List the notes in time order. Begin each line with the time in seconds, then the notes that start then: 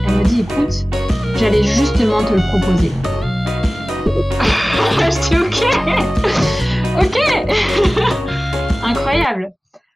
Already playing: B1 B4
0.07 D#4 F#4 B4 D#5, closed hi-hat
0.25 F#1, muted clean electric guitar stroke, kick, snare, clap
0.49 D#4 F#4 B4 D#5, closed hi-hat
0.68 F#1
0.92 C#4 F#4 A#4 C#5, closed hi-hat
1.09 B1 D#5, kick, snare, clap
1.24 A#4
1.34 G#1 C#4 F#4 A#4 B4 C#5, open hi-hat
1.52 C#2, hi-hat pedal
1.67 C#5
1.77 C#4 F4 G#4 C#5, closed hi-hat
1.82 A#4
1.94 G#1 B4, muted clean electric guitar stroke, kick, snare, clap
2.10 C#5
2.19 C#4 F4 G#4 C#5, closed hi-hat
2.24 D#5
2.37 F#1 F#5
2.61 C#4 F#4 A4 C#5, closed hi-hat
2.78 F1, kick, snare, clap
3.03 F#1 C#4 F#4 A4 C#5 D#5, closed hi-hat
3.22 B1 F5
3.45 D#4 F#4 B4 D#5, closed hi-hat
3.64 F#1, muted clean electric guitar stroke, kick, snare, clap
3.88 D#4 F#4 B4 D#5, closed hi-hat
4.06 F#1 C#5
4.30 C#4 F#4 A#4 C#5, closed hi-hat
4.47 A#1, kick, snare, clap
4.73 G#1 C#4 F#4 A#4 C#5, open hi-hat
4.90 C#2, hi-hat pedal
5.15 C#4 F4 G#4 C#5, closed hi-hat
5.32 G#1, muted clean electric guitar stroke, kick, snare, clap
5.56 C#4 F4 G#4 C#5, closed hi-hat
5.75 F#1 D#5
5.99 C#4 F#4 A4 C#5, closed hi-hat
6.16 B1, kick, snare, clap
6.41 F#1 C#4 F#4 A4 C#5, open hi-hat
6.59 B1 B4, hi-hat pedal
6.83 D#4 F#4 B4 D#5, closed hi-hat
7.01 F#1, muted clean electric guitar stroke, kick, snare, clap
7.25 D#4 F#4 B4 D#5, closed hi-hat
7.43 F#1
7.67 C#4 F#4 A#4 C#5, closed hi-hat
7.84 B1, muted clean electric guitar stroke, kick, snare, clap
8.09 G#1 C#4 F#4 A#4 C#5 D#5, closed hi-hat
8.28 C#2 F5
8.52 C#4 F4 G#4 C#5, closed hi-hat
8.69 G#1, muted clean electric guitar stroke, kick, snare, clap
8.94 C#4 F4 G#4 C#5, closed hi-hat
9.12 F#1 A4